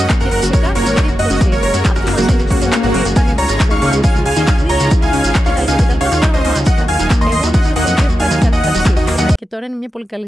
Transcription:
Already playing: G#3 A#3 F#4 D#5
0.10 A#3, kick, clap, closed hi-hat, shekere
0.20 F#1 A#4 F#5, shekere
0.31 F#1 A#4, open hi-hat
0.42 F#1 F#4, closed hi-hat, shekere
0.53 A#4 C#5, kick, closed hi-hat, shekere
0.64 F#1 C#4, shekere
0.75 F#1 A#3 A#4 C#5, open hi-hat
0.86 G#1, closed hi-hat, shekere
0.97 A#4, kick, clap, closed hi-hat, shekere
1.08 F#1 F#4, shekere
1.19 F#1 F#4 D#5, open hi-hat
1.30 F#1 C#4, closed hi-hat, shekere
1.41 A#3 G#4, kick, closed hi-hat, shekere
1.52 F#1 A#4 C#5, shekere
1.63 F#1 A#4, open hi-hat
1.74 F#2 F#4, closed hi-hat, shekere
1.85 kick, clap, closed hi-hat, shekere
1.96 F#1 C#4 F#4 A#4, shekere
2.07 F#1 A#3, clap, open hi-hat
2.18 F#1 A#3 F#4, closed hi-hat, shekere
2.29 A#4, kick, closed hi-hat, swell, shekere
2.39 F#1 F#4, shekere
2.50 C#2 A#3 F#4, kick, open hi-hat
2.61 F#2 C#4, closed hi-hat, shekere
2.72 A#3, clap, closed hi-hat, shekere
2.83 G#1 A#3 F#4, shekere
2.94 F#1 A#4, open hi-hat
3.05 F#1 F#4, closed hi-hat, shekere
3.16 C#3 C#4 D#4 F4 F5 G#5, kick, closed hi-hat, shekere
3.27 C#2, shekere
3.38 C#2 C#5 A#5, open hi-hat
3.49 G#1 F4, closed hi-hat, shekere
3.60 kick, clap, closed hi-hat, shekere
3.70 C#2 D#4 F5 C#6, shekere
3.82 C#2 C#4, open hi-hat
3.93 C#2, closed hi-hat, shekere
4.04 C#5 F5 G#5, kick, closed hi-hat, shekere
4.15 C#2 F4, shekere
4.26 C#2 F5 G#5, open hi-hat
4.36 D#2 D#4, closed hi-hat, shekere
4.47 C#4, kick, clap, closed hi-hat, shekere
4.58 C#2, shekere
4.69 C#2 C#5 A#5, open hi-hat
4.80 C#2 F4, closed hi-hat, shekere
4.91 kick, closed hi-hat, shekere
5.02 C#2 D#4 F5 G#5, shekere
5.13 C#2 C#4, open hi-hat
5.24 G#1, closed hi-hat, shekere
5.34 C#5, kick, clap, closed hi-hat, shekere
5.46 C#2 F4 C#5 F5, shekere
5.57 C#2, open hi-hat
5.68 C#2 D#4 F5 G#5, closed hi-hat, shekere
5.79 C#4, kick, closed hi-hat, shekere
5.90 C#2, shekere
6.01 C#2 C#5 F5, open hi-hat
6.12 D#2 F4, closed hi-hat, shekere
6.22 kick, clap, closed hi-hat, shekere
6.34 C#2 D#4 C5 D#5, shekere
6.45 C#2 C#4, open hi-hat
6.55 C#2, closed hi-hat, shekere
6.66 F#3 A#3 D#5 F#5, kick, closed hi-hat, shekere
6.77 D#2 F#4, shekere
6.88 D#2 F5 G#5, open hi-hat
6.99 D#1 D#4, closed hi-hat, shekere
7.10 A#3, kick, clap, closed hi-hat, shekere
7.21 D#2 D#5 C6, shekere
7.32 D#2 D#5, open hi-hat
7.43 D#2 F#4, closed hi-hat, shekere
7.54 D#5 F#5, kick, closed hi-hat, shekere
7.65 D#2 D#4, shekere
7.76 D#2 A#3 D#5 F#5, open hi-hat
7.87 F2, closed hi-hat, shekere
7.98 D#5, kick, clap, closed hi-hat, shekere
8.09 D#2 F#4, shekere
8.20 D#2 F5 G#5, open hi-hat
8.31 D#2 D#4, closed hi-hat, shekere
8.42 A#3, kick, closed hi-hat, shekere
8.52 D#2 D#5 F#5, shekere
8.64 D#2 D#5, open hi-hat
8.74 D#1 F#4, closed hi-hat, shekere
8.85 kick, clap, closed hi-hat, shekere
8.96 D#2 D#4 F#4 D#5, shekere
9.07 D#2 A#3, clap, open hi-hat
9.18 D#2 D#5 F#5, closed hi-hat, shekere
9.29 D#5, kick, closed hi-hat, shekere

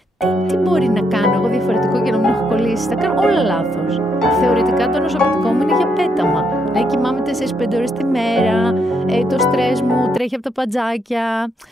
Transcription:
0.21 F#2 F#4 C#5 F#5
0.36 F#3
0.50 C#4
0.62 F#3
0.75 C#3
0.88 F#3
1.01 A3
1.12 C#4
1.23 C#3 B4 F#5 B5
1.38 F#3
1.50 C#4
1.63 F#3
1.74 C#3 A4 F#5 A5
1.88 F#3
2.01 A3
2.13 C#4
2.24 C#2 G#4 F5 G#5
2.38 F3
2.50 C#4
2.63 F3
2.76 G#2
2.88 F3
2.98 G#3 F4 F5
3.12 C#4
3.22 G#2 F4 C#5 F5
3.36 F3
3.49 C#4
3.62 F3
3.74 G#2
3.87 F3
3.98 G#3
4.12 C#4
4.21 D2 A4 F#5 A5
4.36 F#3
4.48 C#4
4.59 F#4
4.72 C#4
4.84 F#4
4.96 C#4
5.09 F#3
5.19 G#2 C#5 G#5 C#6
5.34 F#3
5.46 D4
5.60 G#4
5.70 F#4 B4 G#5 B5
5.84 G#4
5.98 F#4
6.11 D4
6.22 C#2 A4 F5 A5
6.37 F3
6.52 C#4
6.65 G#3
6.76 F3 G#4 F5 G#5
6.91 C#4
7.05 F4
7.18 C#4
7.32 G#2
7.45 F3
7.59 C#4
7.72 G#3
7.84 F3
7.98 C#4
8.11 F4
8.25 C#4
8.36 F#2 F#4 C#5 F#5
8.51 F#3
8.64 C#4
8.77 F#3
8.90 C#3
9.04 F#3
9.16 A3
9.30 C#4
9.39 C#3 B4 F#5 B5
9.54 F#3
9.66 C#4
9.79 F#3
9.90 C#3 A4 F#5 A5
10.04 F#3

